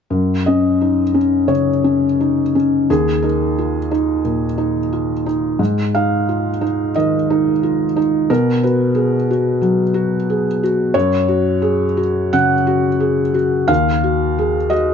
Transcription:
felt piano
0.10 F#2
0.46 C#4 D#5
0.81 D#4
1.14 C#4
1.48 C#3 C#5
1.84 C#4
2.20 D#4
2.55 C#4
2.90 D#2 G#4
3.23 D#4 A#4
3.58 F4
3.91 D#4
4.24 A#2
4.58 D#4
4.93 F4
5.26 D#4
5.59 G#2
5.95 D#4 F5
6.29 F4
6.61 D#4
6.96 D#3 D#5
7.30 D#4
7.63 F4
7.96 D#4
8.30 B2 A#4
8.63 F#4 B4
8.95 G#4
9.31 F#4
9.62 F#3
9.94 F#4
10.30 G#4
10.63 F#4
10.94 F#2 C#5
11.28 F#4
11.62 G#4
11.97 F#4
12.33 C#3 F#5
12.67 F#4
13.00 G#4
13.34 F#4
13.68 D#2 F5
14.04 F#4
14.39 G#4
14.70 F#4 D#5

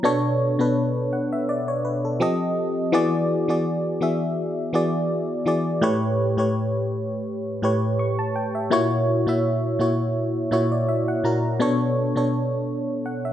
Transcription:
fm electric piano
0.03 B2 B3 D4 A4 C#5
0.59 B2 B3 D4 A4 B4
1.13 F#5
1.32 E5
1.49 D5
1.68 C#5
1.85 B4
2.05 A4
2.20 F3 C4 G4 A4 D#5
2.92 E3 B3 F#4 G#4 D5
3.48 E3 B3 F#4 G#4 D5
4.01 E3 B3 F#4 G#4 E5
4.73 E3 B3 F#4 G#4 D5
5.46 E3 B3 F#4 G#4 D5
5.81 A2 A3 G4 B4 C#5
6.37 A2 A3 G4 B4 C#5
7.62 A2 A3 G4 B4 C#5
7.99 C#6
8.19 A5
8.36 G5
8.55 E5
8.70 A#2 A#3 E4 F#4 C#5
9.26 A#2 A#3 E4 F#4 E5
9.79 A#2 A#3 E4 F#4 C#5
10.51 A#2 A#3 E4 F#4 C#5 E5
10.72 D5
10.88 E5
11.08 F#5
11.23 A#2 A#3 E4 F#4 A#4 A#5
11.60 B2 B3 D4 A4 C#5
12.15 B2 B3 D4 A4 C#5
13.06 F#5
13.25 E5

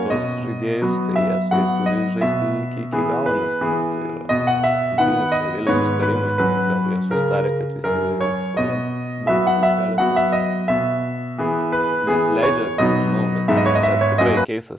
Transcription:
grand piano
Already playing: C#5
0.10 B2 D#5
0.82 F#3 B3 F#4
1.16 E5
1.51 F#3 B3 F#4 F#5
1.86 D#5
2.21 B2 E5
2.92 E3 B3 G#4
3.26 B4
3.61 E3 B3 G#4
4.29 B2 D#5
4.47 F#5
4.63 E5
4.98 D#3 B3 B4 F#5
5.32 D#5
5.67 G#2 D#3 B3 B4 C#5
6.02 B4
6.38 F#3 C#4 F#4 B4
7.11 C#3 A#4
7.84 F#2 A#4
8.21 C#5
8.57 B2 D#5
9.27 F#3 B3 F#4 E5
9.47 F#5
9.63 E5
9.98 F#3 B3 F#4 F#5
10.16 E5
10.32 D#5
10.68 B2 E5
11.38 E3 B3 G#4
11.72 B4
12.07 E3 B3 G#4
12.43 C#5
12.78 B2 F#3 B3 D#4 D#5
13.48 G#2 G#3 B3 D#4 E5
13.57 D#5
13.66 C#5
13.75 D#5
13.83 E5
14.01 C#5
14.18 F#2 A#3 C#4 F#4 D#5
14.37 B4

